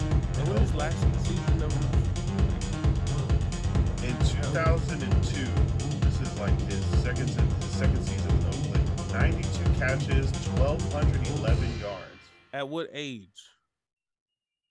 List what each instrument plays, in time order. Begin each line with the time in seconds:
0.00 sub bass F1, acid bass D#3, closed hi-hat
0.11 acid bass D#2, kick, closed hi-hat
0.23 sub bass F1, acid bass F2, closed hi-hat
0.34 sub bass F1, acid bass D#3, open hi-hat
0.46 acid bass F2, closed hi-hat
0.57 acid bass F2, kick, closed hi-hat
0.68 sub bass F1, acid bass F2, closed hi-hat
0.79 sub bass F1, acid bass F3, open hi-hat
0.91 acid bass G2, closed hi-hat
1.02 acid bass F2, kick, closed hi-hat
1.14 sub bass F1, acid bass G#3, closed hi-hat
1.25 sub bass F1, acid bass G2, open hi-hat
1.36 acid bass D#3, closed hi-hat
1.48 acid bass D#2, kick, closed hi-hat
1.59 sub bass F1, acid bass F2, closed hi-hat
1.70 sub bass F1, acid bass D#3, open hi-hat
1.82 sub bass F1, acid bass F2, closed hi-hat
1.93 acid bass F2, kick, closed hi-hat
2.05 sub bass F1, acid bass F2, closed hi-hat
2.16 sub bass F1, acid bass F3, open hi-hat
2.27 acid bass G2, closed hi-hat
2.39 acid bass F2, kick, closed hi-hat
2.50 sub bass F1, acid bass G#3, closed hi-hat
2.61 sub bass F1, acid bass G2, open hi-hat
2.73 acid bass D#3, closed hi-hat
2.84 acid bass D#2, kick, closed hi-hat
2.95 sub bass F1, acid bass F2, closed hi-hat
3.07 sub bass F1, acid bass D#3, open hi-hat
3.18 acid bass F2, closed hi-hat
3.30 acid bass F2, kick, closed hi-hat
3.41 sub bass F1, acid bass F2, closed hi-hat
3.52 sub bass F1, acid bass F3, open hi-hat
3.64 sub bass F1, acid bass G2, closed hi-hat
3.75 acid bass F2, kick, closed hi-hat
3.86 sub bass F1, acid bass G#3, closed hi-hat
3.98 sub bass F1, acid bass G2, open hi-hat
4.09 acid bass D#3, closed hi-hat
4.20 acid bass D#2, kick, closed hi-hat
4.32 acid bass F2, closed hi-hat
4.43 acid bass D#3, open hi-hat
4.55 acid bass F2, closed hi-hat
4.66 acid bass F2, kick, closed hi-hat
4.77 acid bass F2, closed hi-hat
4.89 acid bass F3, open hi-hat
5.00 acid bass G2, closed hi-hat
5.11 acid bass F2, kick, closed hi-hat
5.23 acid bass G#3, closed hi-hat
5.34 acid bass G2, open hi-hat
5.46 acid bass F2, closed hi-hat
5.57 acid bass D#2, kick, closed hi-hat
5.68 acid bass F2, closed hi-hat
5.80 acid bass D#3, open hi-hat
5.91 acid bass F2, closed hi-hat
6.02 acid bass F2, kick, closed hi-hat
6.14 acid bass F2, closed hi-hat
6.25 acid bass F3, open hi-hat
6.36 acid bass G2, closed hi-hat
6.48 acid bass F2, kick, closed hi-hat
6.59 acid bass G#3, closed hi-hat
6.70 acid bass G2, open hi-hat
6.82 acid bass F2, closed hi-hat
6.93 acid bass D#2, kick, closed hi-hat
7.05 acid bass F2, closed hi-hat
7.16 acid bass D#3, open hi-hat
7.27 acid bass F2, closed hi-hat
7.39 acid bass F2, kick, closed hi-hat
7.50 acid bass F2, closed hi-hat
7.61 acid bass F3, open hi-hat
7.73 acid bass G2, closed hi-hat
7.84 acid bass F2, kick, closed hi-hat
7.95 acid bass G#3, closed hi-hat
8.07 acid bass G2, open hi-hat
8.18 acid bass F2, closed hi-hat
8.29 acid bass D#2, kick, closed hi-hat
8.41 acid bass F2, closed hi-hat
8.52 acid bass D#3, open hi-hat
8.64 acid bass F2, closed hi-hat
8.75 acid bass F2, kick, closed hi-hat
8.86 acid bass F2, closed hi-hat
8.98 acid bass F3, open hi-hat
9.09 acid bass G2, closed hi-hat
9.20 acid bass F2, kick, closed hi-hat
9.32 acid bass G#3, closed hi-hat
9.43 acid bass G2, open hi-hat
9.55 acid bass F2, closed hi-hat
9.66 acid bass D#2, kick, closed hi-hat
9.77 acid bass F2, closed hi-hat
9.89 acid bass D#3, open hi-hat
10.00 acid bass F2, closed hi-hat
10.11 acid bass F2, kick, closed hi-hat
10.23 acid bass F2, closed hi-hat
10.34 acid bass F3, open hi-hat
10.45 acid bass G2, closed hi-hat
10.57 acid bass F2, kick, closed hi-hat
10.68 acid bass G#3, closed hi-hat
10.79 acid bass G2, open hi-hat
10.91 acid bass F2, closed hi-hat
11.02 acid bass D#2, kick, closed hi-hat
11.14 acid bass F2, closed hi-hat
11.25 acid bass D#3, open hi-hat
11.36 acid bass F2, closed hi-hat
11.48 acid bass F2, kick, crash